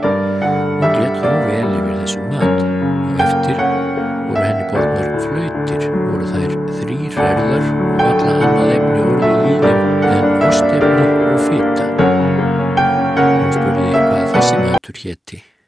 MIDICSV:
0, 0, Header, 1, 2, 480
1, 0, Start_track
1, 0, Key_signature, 2, "major"
1, 0, Tempo, 796813
1, 16, Time_signature, 6, 3, 24, 8
1, 1455, Tempo, 780234
1, 3375, Tempo, 818554
1, 5775, Tempo, 788436
1, 8910, End_track
2, 0, Start_track
2, 0, Title_t, "Upright piano"
2, 0, Program_c, 0, 0
2, 0, Control_c, 0, 64, 127
2, 16, Note_on_c, 0, 74, 65
2, 23, Note_on_c, 0, 43, 49
2, 24, Control_c, 0, 64, 0
2, 24, Note_on_c, 0, 70, 45
2, 115, Control_c, 0, 64, 127
2, 240, Note_off_c, 0, 74, 0
2, 251, Note_on_c, 0, 78, 63
2, 266, Note_on_c, 0, 50, 39
2, 495, Note_on_c, 0, 76, 68
2, 502, Note_on_c, 0, 55, 43
2, 503, Note_off_c, 0, 78, 0
2, 720, Note_off_c, 0, 70, 0
2, 741, Note_on_c, 0, 74, 71
2, 745, Note_off_c, 0, 76, 0
2, 748, Note_on_c, 0, 58, 44
2, 971, Note_off_c, 0, 55, 0
2, 980, Note_on_c, 0, 55, 43
2, 1199, Note_off_c, 0, 50, 0
2, 1254, Note_off_c, 0, 74, 0
2, 1436, Note_off_c, 0, 43, 0
2, 1439, Note_off_c, 0, 58, 0
2, 1442, Note_off_c, 0, 55, 0
2, 1450, Note_on_c, 0, 73, 74
2, 1454, Note_on_c, 0, 70, 51
2, 1459, Note_on_c, 0, 42, 61
2, 1464, Control_c, 0, 64, 0
2, 1577, Control_c, 0, 64, 127
2, 1698, Note_on_c, 0, 49, 46
2, 1933, Note_on_c, 0, 79, 79
2, 1935, Note_on_c, 0, 58, 49
2, 1949, Note_off_c, 0, 73, 0
2, 2150, Note_off_c, 0, 70, 0
2, 2173, Note_on_c, 0, 61, 50
2, 2176, Note_on_c, 0, 78, 70
2, 2181, Note_off_c, 0, 79, 0
2, 2403, Note_off_c, 0, 58, 0
2, 2413, Note_on_c, 0, 58, 42
2, 2628, Note_off_c, 0, 49, 0
2, 2648, Note_on_c, 0, 76, 58
2, 2667, Note_off_c, 0, 78, 0
2, 2869, Note_off_c, 0, 42, 0
2, 2869, Note_off_c, 0, 61, 0
2, 2877, Note_off_c, 0, 58, 0
2, 2889, Note_on_c, 0, 38, 53
2, 2893, Note_on_c, 0, 74, 55
2, 2896, Note_on_c, 0, 66, 41
2, 2897, Note_off_c, 0, 76, 0
2, 2901, Control_c, 0, 64, 0
2, 2999, Control_c, 0, 64, 127
2, 3130, Note_on_c, 0, 45, 39
2, 3381, Note_on_c, 0, 50, 37
2, 3606, Note_on_c, 0, 54, 41
2, 3828, Note_off_c, 0, 74, 0
2, 3829, Note_off_c, 0, 66, 0
2, 3837, Note_off_c, 0, 50, 0
2, 3846, Note_on_c, 0, 50, 36
2, 4066, Note_off_c, 0, 45, 0
2, 4307, Note_off_c, 0, 38, 0
2, 4307, Note_off_c, 0, 54, 0
2, 4316, Note_off_c, 0, 50, 0
2, 4331, Note_on_c, 0, 38, 52
2, 4331, Note_on_c, 0, 74, 63
2, 4340, Control_c, 0, 64, 0
2, 4340, Note_on_c, 0, 78, 44
2, 4343, Note_on_c, 0, 69, 48
2, 4434, Control_c, 0, 64, 127
2, 4445, Note_on_c, 0, 45, 39
2, 4573, Note_on_c, 0, 50, 39
2, 4697, Note_on_c, 0, 54, 43
2, 4795, Note_off_c, 0, 74, 0
2, 4815, Note_on_c, 0, 79, 71
2, 4824, Note_on_c, 0, 57, 46
2, 4936, Note_off_c, 0, 50, 0
2, 4945, Note_on_c, 0, 50, 42
2, 5042, Note_off_c, 0, 78, 0
2, 5042, Note_off_c, 0, 79, 0
2, 5043, Note_off_c, 0, 69, 0
2, 5048, Note_off_c, 0, 45, 0
2, 5057, Note_on_c, 0, 45, 57
2, 5061, Note_on_c, 0, 78, 68
2, 5066, Note_on_c, 0, 74, 49
2, 5068, Note_on_c, 0, 69, 53
2, 5179, Note_on_c, 0, 62, 41
2, 5285, Note_off_c, 0, 50, 0
2, 5293, Note_on_c, 0, 50, 47
2, 5411, Note_off_c, 0, 54, 0
2, 5419, Note_on_c, 0, 54, 43
2, 5531, Note_off_c, 0, 57, 0
2, 5534, Note_on_c, 0, 76, 70
2, 5540, Note_on_c, 0, 57, 46
2, 5556, Note_off_c, 0, 78, 0
2, 5653, Note_off_c, 0, 50, 0
2, 5662, Note_on_c, 0, 50, 45
2, 5754, Note_off_c, 0, 38, 0
2, 5755, Note_off_c, 0, 45, 0
2, 5757, Note_off_c, 0, 74, 0
2, 5758, Note_off_c, 0, 69, 0
2, 5758, Note_off_c, 0, 76, 0
2, 5759, Note_off_c, 0, 62, 0
2, 5766, Note_off_c, 0, 54, 0
2, 5770, Note_off_c, 0, 57, 0
2, 5771, Note_on_c, 0, 74, 76
2, 5776, Note_off_c, 0, 50, 0
2, 5776, Note_on_c, 0, 67, 55
2, 5778, Note_on_c, 0, 70, 53
2, 5784, Note_on_c, 0, 43, 61
2, 5787, Control_c, 0, 64, 0
2, 5903, Note_on_c, 0, 50, 44
2, 5905, Control_c, 0, 64, 127
2, 6014, Note_on_c, 0, 78, 68
2, 6025, Note_off_c, 0, 74, 0
2, 6028, Note_on_c, 0, 58, 43
2, 6138, Note_on_c, 0, 62, 49
2, 6250, Note_on_c, 0, 76, 77
2, 6253, Note_off_c, 0, 58, 0
2, 6262, Note_on_c, 0, 58, 50
2, 6266, Note_off_c, 0, 78, 0
2, 6368, Note_off_c, 0, 62, 0
2, 6377, Note_on_c, 0, 62, 48
2, 6476, Note_off_c, 0, 67, 0
2, 6477, Note_off_c, 0, 70, 0
2, 6492, Note_on_c, 0, 74, 76
2, 6493, Note_off_c, 0, 50, 0
2, 6495, Note_on_c, 0, 70, 58
2, 6496, Note_on_c, 0, 67, 55
2, 6502, Note_on_c, 0, 50, 60
2, 6503, Note_off_c, 0, 76, 0
2, 6607, Note_off_c, 0, 62, 0
2, 6616, Note_on_c, 0, 62, 43
2, 6729, Note_off_c, 0, 58, 0
2, 6738, Note_on_c, 0, 58, 50
2, 6840, Note_off_c, 0, 62, 0
2, 6849, Note_on_c, 0, 62, 49
2, 6962, Note_off_c, 0, 58, 0
2, 6971, Note_on_c, 0, 58, 54
2, 7007, Note_off_c, 0, 74, 0
2, 7083, Note_off_c, 0, 62, 0
2, 7092, Note_on_c, 0, 62, 48
2, 7187, Note_off_c, 0, 67, 0
2, 7187, Note_off_c, 0, 70, 0
2, 7193, Note_off_c, 0, 43, 0
2, 7194, Note_off_c, 0, 50, 0
2, 7204, Note_off_c, 0, 58, 0
2, 7209, Note_off_c, 0, 62, 0
2, 7209, Note_on_c, 0, 73, 80
2, 7212, Note_on_c, 0, 42, 68
2, 7212, Note_on_c, 0, 70, 60
2, 7213, Note_on_c, 0, 78, 59
2, 7222, Control_c, 0, 64, 0
2, 7319, Control_c, 0, 64, 127
2, 7337, Note_on_c, 0, 49, 50
2, 7453, Note_on_c, 0, 58, 49
2, 7575, Note_on_c, 0, 61, 49
2, 7687, Note_off_c, 0, 58, 0
2, 7688, Note_on_c, 0, 79, 82
2, 7696, Note_on_c, 0, 58, 51
2, 7702, Note_off_c, 0, 73, 0
2, 7803, Note_off_c, 0, 61, 0
2, 7812, Note_on_c, 0, 61, 48
2, 7903, Note_off_c, 0, 70, 0
2, 7904, Note_off_c, 0, 78, 0
2, 7911, Note_off_c, 0, 79, 0
2, 7918, Note_off_c, 0, 49, 0
2, 7927, Note_on_c, 0, 49, 60
2, 7929, Note_on_c, 0, 78, 82
2, 7930, Note_on_c, 0, 73, 59
2, 7933, Note_on_c, 0, 70, 59
2, 8044, Note_off_c, 0, 61, 0
2, 8053, Note_on_c, 0, 61, 44
2, 8160, Note_off_c, 0, 58, 0
2, 8169, Note_on_c, 0, 58, 48
2, 8280, Note_off_c, 0, 61, 0
2, 8290, Note_on_c, 0, 61, 48
2, 8398, Note_on_c, 0, 76, 76
2, 8401, Note_off_c, 0, 58, 0
2, 8411, Note_on_c, 0, 58, 50
2, 8424, Note_off_c, 0, 78, 0
2, 8524, Note_off_c, 0, 61, 0
2, 8533, Note_on_c, 0, 61, 44
2, 8627, Note_off_c, 0, 42, 0
2, 8629, Note_off_c, 0, 73, 0
2, 8629, Note_off_c, 0, 76, 0
2, 8630, Note_off_c, 0, 49, 0
2, 8631, Note_off_c, 0, 70, 0
2, 8642, Note_on_c, 0, 78, 81
2, 8646, Note_off_c, 0, 58, 0
2, 8647, Note_on_c, 0, 74, 61
2, 8650, Note_off_c, 0, 61, 0
2, 8651, Note_on_c, 0, 71, 58
2, 8656, Note_on_c, 0, 47, 58
2, 8662, Control_c, 0, 64, 0
2, 8770, Control_c, 0, 64, 127
2, 8777, Note_on_c, 0, 54, 44
2, 8886, Note_on_c, 0, 79, 72
2, 8899, Note_off_c, 0, 78, 0
2, 8910, Note_off_c, 0, 47, 0
2, 8910, Note_off_c, 0, 54, 0
2, 8910, Note_off_c, 0, 71, 0
2, 8910, Note_off_c, 0, 74, 0
2, 8910, Note_off_c, 0, 79, 0
2, 8910, End_track
0, 0, End_of_file